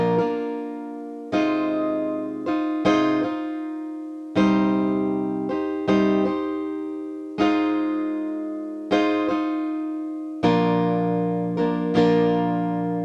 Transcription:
0.00 0.18 A#2 medium
0.00 0.18 F3 medium
0.00 0.18 A#3 medium
0.00 0.19 D4 medium
0.00 0.18 F4 medium
0.00 0.17 A#4 medium
0.19 1.32 A#3 soft
0.19 1.33 D4 soft
0.19 1.33 F4 soft
0.19 1.32 A#4 medium
1.32 2.46 C3 medium
1.32 2.46 G#3 medium
1.32 2.48 D#4 medium
1.32 2.46 F4 medium
1.32 2.46 C5 medium
2.46 2.84 D#4 soft
2.46 2.85 F4 soft
2.46 2.84 C5 medium
2.85 3.22 C3 medium
2.85 3.23 G#3 medium
2.85 3.23 D#4 medium
2.85 3.23 F4 medium
2.85 3.22 C5 loud
3.23 4.36 D#4 soft
3.23 4.37 F4 soft
3.23 4.37 C5 medium
4.35 5.50 C3 medium
4.35 5.50 G3 medium
4.35 5.51 D#4 medium
4.35 5.49 G4 medium
4.35 5.49 C5 loud
5.49 5.87 D#4 soft
5.49 5.87 G4 soft
5.49 5.88 C5 medium
5.88 6.26 C3 medium
5.88 6.26 G3 medium
5.88 6.26 D#4 medium
5.88 6.25 G4 medium
5.88 6.24 C5 medium
6.25 7.39 D#4 soft
6.25 7.40 G4 soft
6.25 7.41 C5 medium
7.38 8.90 G#3 medium
7.38 8.90 D#4 medium
7.38 8.92 F4 medium
7.38 8.91 C5 medium
8.91 9.29 G#3 medium
8.91 9.30 D#4 medium
8.91 9.29 F4 medium
8.91 9.27 C5 loud
9.29 10.43 D#4 soft
9.29 10.44 F4 soft
9.29 10.43 C5 medium
10.43 11.57 A#2 medium
10.43 11.94 F3 medium
10.43 11.57 A#3 medium
10.43 11.57 D4 loud
10.43 11.58 F4 medium
10.43 11.56 A#4 medium
11.57 11.94 A#3 soft
11.57 11.95 D4 soft
11.57 11.95 F4 soft
11.57 11.95 A#4 medium
11.94 13.04 A#2 medium
11.94 13.04 F3 medium
11.94 13.04 A#3 medium
11.94 13.04 D4 medium
11.94 13.04 F4 loud
11.94 13.04 A#4 medium

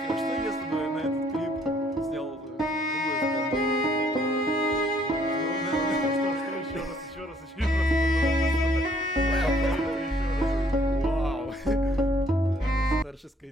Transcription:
0.00 1.03 C#4 medium
0.10 0.56 E4 medium
0.72 0.95 D#4 medium
1.03 1.26 C#4 medium
1.34 1.58 E4 medium
1.66 1.89 C#4 medium
1.97 2.43 E4 medium
2.59 3.49 D#4 loud
2.59 3.06 D#4 medium
3.22 3.45 C#4 medium
3.52 3.76 C4 medium
3.52 4.12 G#4 loud
3.84 4.07 D#4 medium
4.15 4.39 C4 medium
4.15 5.11 G#4 loud
4.47 4.93 D#4 medium
5.09 6.97 C#4 loud
5.09 5.56 E4 medium
5.73 5.95 D#4 medium
6.03 6.26 C#4 medium
7.60 8.79 C#2 medium
7.60 8.86 E4 loud
7.91 8.14 E4 medium
8.22 8.45 C#4 medium
8.54 9.00 E4 medium
8.84 9.48 F#4 loud
9.16 9.73 G#1 medium
9.16 9.39 C#4 medium
9.46 9.70 C#4 medium
9.46 9.80 E4 medium
9.78 11.03 C#4 medium
9.78 10.02 E4 medium
10.11 11.29 F#1 medium
10.41 10.64 E4 medium
10.73 10.96 C#4 medium
11.04 11.50 E4 medium
11.66 12.23 F#1 medium
11.66 11.89 C#4 medium
11.98 12.21 C#4 medium
12.29 12.53 F#2 medium
12.29 12.52 E4 medium
12.60 13.02 G#1 loud
12.60 13.02 C4 medium
12.91 13.02 D#4 medium

